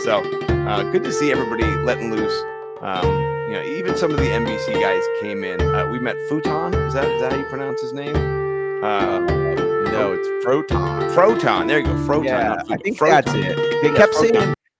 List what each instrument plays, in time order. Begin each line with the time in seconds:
Already playing: qanun F4 A4, clarinet G4
0.04 qanun G4
0.10 qanun G4
0.17 qanun G4
0.24 qanun G4
0.32 qanun G4
0.41 qanun G4
0.48 qanun F4, clarinet F4, frame drum, darbuka dum
0.77 qanun G4, clarinet G4
0.92 darbuka ka
1.04 clarinet A4, qanun A4
1.34 qanun A#4, darbuka tek, frame drum
1.61 qanun A4, clarinet A4, frame drum, darbuka dum
1.89 clarinet G4, qanun G4, darbuka tek
2.17 qanun A4, clarinet A4, darbuka tek, frame drum
2.48 darbuka tek
2.62 darbuka ka
2.77 darbuka tek
2.90 darbuka ka
2.95 qanun C5
3.02 qanun A#4, clarinet A#4, frame drum, darbuka dum
3.47 darbuka ka
3.88 qanun A4, clarinet A4, darbuka tek, frame drum
4.10 qanun A4
4.17 clarinet A#4, qanun A#4, frame drum, darbuka dum
4.46 clarinet C5, qanun C5, darbuka tek, frame drum
4.68 qanun C5
4.74 clarinet A#4, qanun A#4, darbuka tek, frame drum
5.23 clarinet C5
5.33 clarinet A#4
5.41 clarinet A4
5.50 clarinet A#4
5.59 qanun A4, clarinet A4, frame drum, darbuka dum
6.03 darbuka ka
6.45 qanun G4, clarinet G4, darbuka tek, frame drum
6.72 clarinet A4, qanun A4, frame drum, darbuka dum
7.02 qanun A#4, clarinet A#4, darbuka tek, frame drum
7.30 clarinet A4, qanun A4, darbuka tek, frame drum
8.07 qanun A4
8.14 clarinet G4, qanun G4, frame drum, darbuka dum
8.58 darbuka ka
9.00 clarinet F4, qanun F4, darbuka tek, frame drum
9.28 qanun G4, clarinet G4, darbuka dum, frame drum
9.56 clarinet A4, qanun A4, darbuka tek, frame drum
9.85 clarinet G4, qanun G4, darbuka tek, frame drum
10.66 clarinet G4
10.70 clarinet F4, qanun F4, darbuka dum, frame drum
10.84 clarinet A4, qanun A4
10.98 clarinet G4, qanun G4, darbuka ka
11.28 qanun E4 F4, clarinet F4
11.35 clarinet F4, qanun F4
11.42 clarinet F4, qanun F4
11.55 qanun E4, clarinet E4, darbuka tek, frame drum
11.77 clarinet E4
11.84 clarinet D4, qanun D4, darbuka dum, frame drum
12.13 darbuka tek, frame drum
12.42 darbuka tek, frame drum
12.70 darbuka tek
12.85 darbuka ka
12.98 darbuka tek
13.13 darbuka ka
13.26 qanun A#4, clarinet A#4, riq, darbuka dum
13.34 qanun A#4
13.42 qanun A#4
13.49 qanun A#4
13.56 qanun A#4, darbuka ka
13.63 qanun A#4
13.71 qanun A#4
13.83 qanun A4, clarinet A#4
13.95 clarinet A4
14.12 riq, darbuka tek
14.34 qanun A4
14.39 qanun G4, clarinet G4, riq, darbuka dum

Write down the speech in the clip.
So uh, good to see everybody letting loose um you know even some of the nbc guys came in uh, we met futon is that is that how you pronounce his name uh, Uh, no, it's Froton. froton there you go froton yeah, I think Froton. that's it. They kept Proton. saying